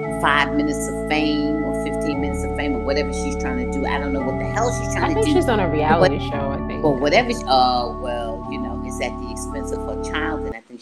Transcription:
0.04 A1 A2 A3 C#4 A4 E5
1.62 E5
2.13 D1 D2 F#3 D4 A4 F#5
3.68 F#5
4.21 E1 E2 G3 C#4 G4 E5
5.78 G5
6.32 D1 D2 A3 D4 F#4 D5
8.45 D1 D2 A3 C4 D4 F#4
9.51 A4

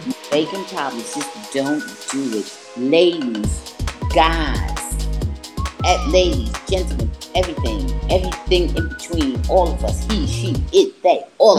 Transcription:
Already playing: G#3 D#4 F#4 A#4 B4, riser
0.01 shekere
0.10 open hi-hat
0.24 closed hi-hat, shekere
0.33 clap, shekere
0.46 B5, shekere
0.55 B5, cross-stick, open hi-hat
0.68 closed hi-hat, shekere
0.77 closed hi-hat, shekere
0.90 open hi-hat, shekere
0.99 open hi-hat
1.12 G#5, cross-stick, closed hi-hat, shekere
1.21 G#5, clap, closed hi-hat, shekere
1.35 shekere
1.44 open hi-hat
1.57 closed hi-hat, shekere
1.65 E4 G#4 F#6, closed hi-hat, shekere
1.79 F#6, open hi-hat, shekere
1.88 open hi-hat
2.01 closed hi-hat, shekere
2.10 clap, shekere
2.24 shekere
2.33 cross-stick, open hi-hat
2.46 closed hi-hat, shekere
2.55 C#4 F4 C5
3.13 cross-stick
3.21 cross-stick
3.35 cross-stick
3.44 G#1 B3 D#4 F#4 A#4, kick, closed hi-hat, crash, shekere
3.57 shekere
3.66 open hi-hat, shekere
3.79 F#1, kick, closed hi-hat, shekere
3.88 clap, shekere
4.02 B5, kick, shekere
4.10 G#1 B5, cross-stick, open hi-hat, shekere
4.24 closed hi-hat, shekere
4.33 closed hi-hat, shekere
4.46 G#1, shekere
4.55 kick, open hi-hat, shekere
4.68 G#5, cross-stick, closed hi-hat, shekere
4.77 G#5, clap, closed hi-hat, shekere
4.91 G#1, shekere
4.99 open hi-hat, shekere
5.13 closed hi-hat, shekere
5.21 C#2 E4 G#4, kick, closed hi-hat, shekere
5.35 shekere
5.44 open hi-hat, shekere
5.57 B1 C#6, kick, closed hi-hat, shekere
5.66 clap, shekere
5.79 E6, kick, shekere
5.88 A#1, open hi-hat, shekere
6.01 closed hi-hat, shekere
6.09 C4 C#4 F4, closed hi-hat, shekere
6.23 A#1, shekere
6.32 kick, open hi-hat, shekere
6.46 closed hi-hat, shekere
6.55 clap, closed hi-hat, shekere
6.68 A#1, kick, shekere
6.77 open hi-hat, shekere
6.91 cross-stick, closed hi-hat, shekere
6.99 G#1 B3 D#4 F#4 A#4, kick, closed hi-hat, shekere
7.13 shekere
7.21 open hi-hat, shekere
7.35 F#1, kick, closed hi-hat, shekere
7.43 clap, shekere
7.57 B5, kick, shekere
7.66 G#1 B5, cross-stick, open hi-hat, shekere
7.79 closed hi-hat, shekere
7.88 closed hi-hat, shekere
8.02 G#1, shekere
8.10 kick, open hi-hat, shekere
8.24 G#5, cross-stick, closed hi-hat, shekere
8.32 G#5, clap, closed hi-hat, shekere
8.46 G#1, shekere
8.55 open hi-hat, shekere
8.68 closed hi-hat, shekere
8.77 C#2 E4 G#4 F#6, kick, closed hi-hat, shekere
8.90 F#6, shekere
8.99 open hi-hat, shekere
9.13 B1, kick, closed hi-hat, shekere
9.21 clap, shekere
9.35 kick, shekere
9.44 A#1, open hi-hat, shekere
9.57 closed hi-hat, shekere
9.66 C4 C#4 F4, closed hi-hat, shekere
9.79 A#1, shekere
9.88 kick, open hi-hat, shekere
10.02 closed hi-hat, shekere
10.10 clap, closed hi-hat, shekere
10.23 A#2, kick, shekere
10.33 open hi-hat, shekere
10.46 cross-stick, closed hi-hat, shekere
10.55 G#1 B3 D#4 F#4 A#4, kick, closed hi-hat, shekere
10.67 shekere
10.77 open hi-hat, shekere

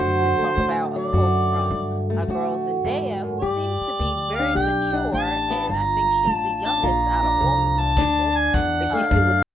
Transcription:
Already playing: D3 F#3 A3 C5
0.00 D2 F#2 F#4
0.39 A3, muted upright bass stroke
0.56 D2 A2
0.96 F#3 D5
1.13 D2 F#2 F#4
1.70 D2 G2
2.10 A3
2.28 D2 A2 F#4
2.84 E2 G#2
3.23 F#2
3.40 G2 G4 D5
3.81 muted upright bass stroke
3.99 D2 G2
4.36 D4 F5
4.54 B1 G2 G4 G5
4.93 D4 F#5
5.12 A1 G2 A5
5.50 B3
5.68 G1 G2 F4 A#5
6.25 A1 G2
6.31 A5
6.65 D4 A5
6.82 A#1 G2 F4 A#5
7.23 D4
7.39 C2 F2
7.78 E2 A5
7.97 D2 D4, kick
8.36 G#5
8.54 D2 E2 F#5, kick
8.92 A3 F5, muted upright bass stroke
9.11 D2 F#2 D4, kick

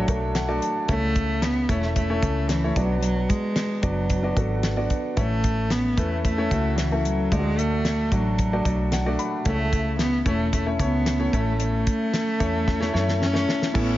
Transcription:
Already playing: A2 F#3 A3 D4 F#4 C#5 D5
0.08 B1 A3 D4 F#4 A4, kick, closed hi-hat
0.35 F#5, snare, closed hi-hat
0.48 A3 D4 F#4 D5
0.62 A5, closed hi-hat
0.88 C#2 C#3 A3 C#4 E4 C#5, kick, closed hi-hat
1.16 kick, closed hi-hat
1.42 B3, snare, closed hi-hat
1.69 E1 A3 C#4 E4 C#5, kick, closed hi-hat
1.82 snare
1.96 A3, kick, closed hi-hat
2.10 A3 C#4 E4 C#5
2.22 C#2 A3 C#4 E4 C#5, kick, closed hi-hat
2.49 E3, snare, closed hi-hat
2.64 A3 C#4 E4 C#5
2.75 B1 F#3 B3 D4 F#4 D5, kick, closed hi-hat
3.01 F#3, closed hi-hat
3.29 G#3, kick, closed hi-hat
3.56 snare, closed hi-hat
3.82 F#1 F#3 B3 D4 F#4 D5, kick, closed hi-hat
4.10 kick, closed hi-hat
4.23 B3 D4 F#4 D5
4.36 G#1 B3 D4 F#4 A4, kick, closed hi-hat
4.63 snare, closed hi-hat
4.77 B3 D4 F#4 D5
4.90 kick, closed hi-hat
5.17 A1 A3 C#4 E4 C#5, kick, closed hi-hat
5.44 kick, closed hi-hat
5.70 B3, snare, closed hi-hat
5.97 E2 A3 C#4 E4 B4, kick, closed hi-hat
6.24 A3, kick, closed hi-hat
6.38 A3 C#4 E4 C#5
6.51 C#2 A3 C#4 E4 F#4, kick, closed hi-hat
6.78 E3, snare, closed hi-hat
6.92 A3 C#4 E4 A4
7.05 F#3, closed hi-hat
7.32 D2 A2 G#3 A3 D4 F4 D5, kick, closed hi-hat
7.39 F#4
7.59 A3, closed hi-hat
7.85 snare, closed hi-hat
8.12 A1 F#3 A3 D4 F#4 D5, kick, closed hi-hat
8.38 kick, closed hi-hat
8.53 A3 D4 F#4 D5
8.65 B1 A3 D4 F#4 D5, kick, closed hi-hat
8.92 F#5, snare, closed hi-hat
9.06 A3 D4 F#4 D5
9.19 B5, closed hi-hat
9.45 C#2 C#3 A3 C#4 E4 C#5, kick, closed hi-hat
9.73 kick, closed hi-hat
9.99 B3, snare, closed hi-hat
10.26 E1 A3 C#4 E4 C#5, kick, closed hi-hat
10.53 A3, kick, closed hi-hat
10.66 A3 C#4 E4 C#5
10.79 C#2 A3 B3 C#4 E4 C#5, kick, closed hi-hat
11.06 snare, closed hi-hat
11.19 A3 C#4 E4 C#5
11.33 A1 A3 C#4 E4 C#5, kick, closed hi-hat
11.60 A3, closed hi-hat
11.87 kick, closed hi-hat
12.14 snare, closed hi-hat
12.40 E2 A3 C#4 E4 C#5, kick, closed hi-hat
12.68 kick, snare
12.80 A3 C#4 E4 C#5, snare
12.93 F#2 A3 C#4 E4 C#5, snare
13.08 snare
13.22 C#4, snare
13.33 A3 C#4 E4 C#5, snare
13.49 snare
13.62 snare
13.74 A1 A2 E3 A3 B3 C#4 E4 A4 C#5, kick, crash

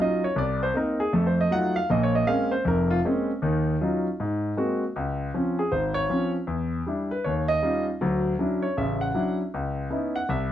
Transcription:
0.00 F#3 C#4 D#4 F4 D#5
0.24 C#5
0.36 C2 D5
0.63 C5
0.74 A#3 C4 D#4 A#4
1.00 G#4
1.13 F2 A3 A4
1.27 C5
1.41 D#5
1.51 F#3 A3 D#4 F4 F#5
1.76 F5
1.90 A#1 A#2 D#5
2.03 C#5
2.15 D#5
2.27 G#3 A#3 C4 C#4 F5
2.51 C5
2.65 F1 F2 A#4
2.91 F4
3.04 G#3 A#3 C4 C#4
3.42 D#2 D#3
3.81 F#3 C#4 D#4 F4
4.20 G#2
4.57 G#3 A#3 C4 F#4
4.96 C#2
5.34 F3 C4 C#4
5.59 G#4
5.72 G#1 C5
5.94 C#5
6.09 F3 C4 C#4
6.47 E2
6.87 G3 D4 E4
7.11 B4
7.24 D#2 C#5
7.48 D#5
7.63 G3 C#4 D#4 F4
8.01 D2 F#3
8.39 F#3 C#4 D4 E4
8.62 C#5
8.77 A1 C#3 E5
9.01 F#5
9.14 F#3 C#4 D4 E4
9.54 C#2
9.90 B3 C#4 D#4 E4
10.16 F#5
10.29 C2 E5

